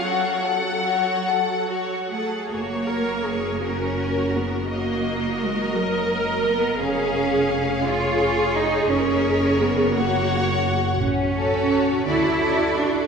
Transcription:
X:1
M:6/8
L:1/16
Q:3/8=57
K:F#m
V:1 name="Violin section"
f8- f2 z2 | [K:F#] A12 | d12 | e6 c6 |
c6 f6 | [K:F#m] z2 c4 d2 d4 |]
V:2 name="Violin section"
[Fc]2 [Af]2 [Fc]2 [Af]2 [Fc]2 [Af]2 | [K:F#] c6 A6 | A12 | G6 G6 |
A6 c6 | [K:F#m] z2 A4 A2 A4 |]
V:3 name="Viola section"
F,8- F,3 z | [K:F#] F2 A2 G2 F6 | F6 A6 | G6 G6- |
G6 F6 | [K:F#m] z2 F4 F2 F4 |]
V:4 name="Cello section"
A6 A2 F2 [A,G]2 | [K:F#] A,6 C4 B,2 | A,4 G,2 F,4 B,2 | C6 E4 D2 |
C4 B,2 A,4 z2 | [K:F#m] C6 E4 D2 |]
V:5 name="Double bass section" clef=bass
z12 | [K:F#] F,,,12- | F,,,12 | E,,,12 |
F,,,12 | [K:F#m] A,,,6 D,,6 |]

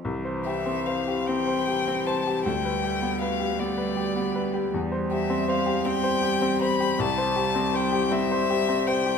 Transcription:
X:1
M:6/8
L:1/16
Q:3/8=53
K:C
V:1 name="Violin"
z2 e2 f2 g4 a2 | g4 f2 d6 | z2 e2 f2 g4 b2 | a4 g2 e4 g2 |]
V:2 name="Grand piano"
C,, c G C c G C c G C c G | D,, B G B, B G B, B G B, B G | E,, c G C c G C c G C c G | C,, c G C c G C c G C c G |]
V:3 name="Cello" clef=bass
E,6 E,6 | G,6 G,6 | G,6 G,6 | G,6 G,6 |]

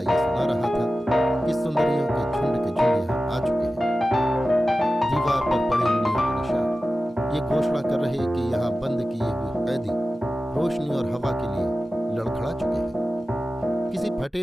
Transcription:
X:1
M:3/4
L:1/8
Q:"Swing" 1/4=177
K:Cdor
V:1 name="Grand piano"
[Befb]3 [_A_a]3 | [Befb] z3 [Befb]2- | [Befb] [_A_a]3 [Befb] z | z4 f g |
a c e g a b | (3c' d' c' b d' e' c' | d'4 z2 | z6 |
z6 | z6 | z6 | z6 |
z6 | z6 |]
V:2 name="Grand piano"
C,,2 [F,B,E] z [F,B,E] z | [C,,C,]2 [F,B,E] z [F,B,E] z | C,,2 [F,B,E] z [F,B,E] z | C,,2 [F,B,E] z [F,B,E] z |
[C,,C,]2 [F,B,E] z [F,B,E] z | C,,2 [F,B,E] z [F,B,E] z | [C,,C,]2 [F,B,E] z [F,B,E] z | C,,2 [F,B,E] z [F,B,E] z |
[F,,F,]2 [F,B,E] z [F,B,E] z | C,,2 [F,B,E] z [F,B,E] z | C,,2 [F,B,E] z [F,B,E] z | C,,2 [F,B,E] z [F,B,E] z |
C,,2 [F,B,E] z [F,B,E] z | C,,2 [F,B,E] z [F,B,E] z |]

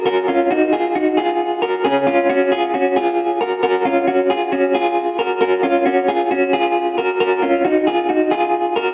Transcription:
X:1
M:4/4
L:1/8
Q:1/4=134
K:C#mix
V:1 name="Clean electric guitar"
[FA] [CE] [DF] [EG] [DF] [EG]2 [FA] | [CG] [CE] [CF] [EG] [CF] [EG]2 [FA] | [FA] [CE] [CF] [EG] [CF] [EG]2 [FA] | [FA] [CE] [CF] [EG] [CF] [EG]2 [FA] |
[FA] [CE] [DF] [EG] [DF] [EG]2 [FA] |]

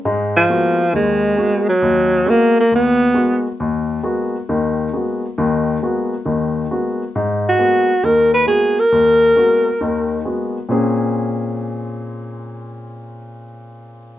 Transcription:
X:1
M:4/4
L:1/8
Q:"Swing" 1/4=135
K:Abdor
V:1 name="Alto saxophone"
z F,3 A,3 G,- | G,2 B, B, C3 z | z8 | z8 |
z G3 B c A B- | B6 z2 | z8 | z8 |]
V:2 name="Grand piano"
[A,,A,]2 [A,B,CG] z [E,,E,]2 [A,B,CG] z | E,,2 [A,B,CG] z E,,2 [A,B,CG] z | E,,2 [A,B,CG] z [E,,E,]2 [A,B,CG] z | [E,,E,]2 [A,B,CG] z [E,,E,]2 [A,B,CG] z |
A,,2 [A,B,CG] z [E,,E,]2 [A,B,CG] z | E,,2 [A,B,CG] z [E,,E,]2 [A,B,CG] z | [B,,B,=CDA]8- | [B,,B,=CDA]8 |]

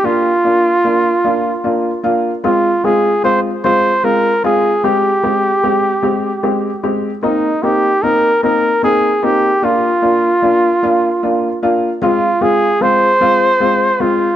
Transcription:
X:1
M:6/8
L:1/8
Q:3/8=50
K:Bbmix
V:1 name="Flugelhorn"
F4- F z | F A c c B A | G4- G z | E G B B A G |
F4- F z | F A c3 F |]
V:2 name="Upright piano"
[B,DF] [B,DF] [B,DF] [B,DF] [B,DF] [B,DF] | [A,CF] [A,CF] [A,CF] [A,CF] [A,CF] [A,CF] | [A,CG] [A,CG] [A,CG] [A,CG] [A,CG] [A,CG] | [B,CE] [B,CE] [B,CE] [B,CE] [B,CE] [B,CE] |
[B,DF] [B,DF] [B,DF] [B,DF] [B,DF] [B,DF] | [A,CF] [A,CF] [A,CF] [A,CF] [A,CF] [A,CF] |]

